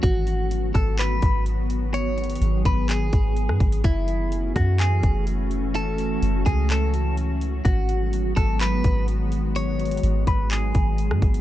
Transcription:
<<
  \new Staff \with { instrumentName = "Clean electric guitar" } { \time 4/4 \key gis \phrygian \tempo 4 = 126 fis'4. a'8 b'4 r4 | cis''4. b'8 gis'2 | e'4. fis'8 gis'4 r4 | a'4. gis'8 a'4 r4 |
fis'4. a'8 b'4 r4 | cis''4. b'8 gis'2 | }
  \new Staff \with { instrumentName = "Ambient pad" } { \time 4/4 \key gis \phrygian << { fis'1 | gis'1 | fis'1~ | fis'1~ |
fis'1~ | fis'1 | } \\ { <dis fis b>1~ | <dis fis b>1 | <e a cis'>1~ | <e a cis'>1 |
<dis fis gis b>1~ | <dis fis gis b>1 | } >> }
  \new Staff \with { instrumentName = "808-style bass" } { \clef bass \time 4/4 \key gis \phrygian gis,,4. gis,,4 gis,,4.~ | gis,,4 gis,,8 gis,,4 gis,,8. gis,16 gis,,8 | fis,,4. fis,4 fis,,4.~ | fis,,4 fis,,8 cis,2~ cis,8 |
gis,,4. gis,,4 gis,,4.~ | gis,,4 gis,,8 gis,,4 gis,,8. gis,16 gis,,8 | }
  \new DrumStaff \with { instrumentName = "Drums" } \drummode { \time 4/4 <hh bd>8 hh8 hh8 <hh bd ss>8 <hc hh>8 <hh bd>8 hh8 hh8 | hh8 hh32 hh32 hh32 hh32 hh8 <hh bd>8 <hc hh>8 <hh bd>8 hh16 ss16 <hh bd>16 hh16 | <hh bd>8 hh8 hh8 <hh bd ss>8 <hc hh>8 <hh bd>8 hh8 hh8 | hh8 hh8 hh8 <hh bd>8 <hc hh>8 hh8 hh8 hh8 |
<hh bd>8 hh8 hh8 <hh bd ss>8 <hc hh>8 <hh bd>8 hh8 hh8 | hh8 hh32 hh32 hh32 hh32 hh8 <hh bd>8 <hc hh>8 <hh bd>8 hh16 ss16 <hh bd>16 hh16 | }
>>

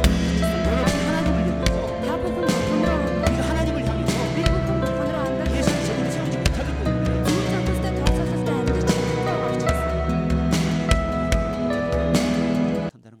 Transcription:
<<
  \new Staff \with { instrumentName = "Tine electric piano" } { \time 4/4 \key f \lydian \tempo 4 = 75 r8 e''8 d''4 c''8 b'8 c''8 d''8 | e''4. e''8 c''4 d''8. r16 | r8 dis''8 cis''4 b'8 bes'8 b'8 dis''8 | e''4. e''4 d''4 r8 | }
  \new Staff \with { instrumentName = "Tine electric piano" } { \clef bass \time 4/4 \key f \lydian <f a c'>4. r2 r8 | <c g e'>8 r4 <c g e'>8 r2 | r8 <b, fis dis'>4. <b, fis dis'>8 r4. | r8 <e gis b>4. r4 <e gis b>8 r8 | }
  \new Staff \with { instrumentName = "Ambient pad" } { \time 4/4 \key f \lydian <c a f'>1 | <d c' e'>1 | <dis b fis'>1 | <e b gis'>1 | }
  \new Staff \with { instrumentName = "Steel-string acoustic guitar" } { \time 4/4 \key f \lydian f,16 c'16 a16 c'16 f16 f'16 a16 f'16 f,16 c'16 a16 c'16 f16 f'16 a16 f'16 | c16 d'16 g16 d'16 e16 e'16 g16 e'16 c16 d'16 g16 d'16 e16 e'16 g16 e'16 | b,16 dis'16 b16 dis'16 fis16 fis'16 b16 fis'16 b,16 dis'16 b16 dis'16 fis16 fis'16 b16 fis'16 | e,16 b16 gis16 b16 e16 e'16 gis16 e'16 e,16 b16 gis16 b16 e16 e'16 gis16 e'16 | }
  \new DrumStaff \with { instrumentName = "Drums" } \drummode { \time 4/4 <cymc bd tomfh>8. tomfh16 sn8 tomfh8 bd4 sn8 tomfh8 | tomfh8. tomfh16 sn8 <bd tomfh>8 r8. tomfh16 sn4 | <bd tomfh>8. tomfh16 sn8 tomfh8 bd8. tomfh16 sn4 | tomfh8. tomfh16 sn8 <bd tomfh>8 bd8. tomfh16 sn4 | }
>>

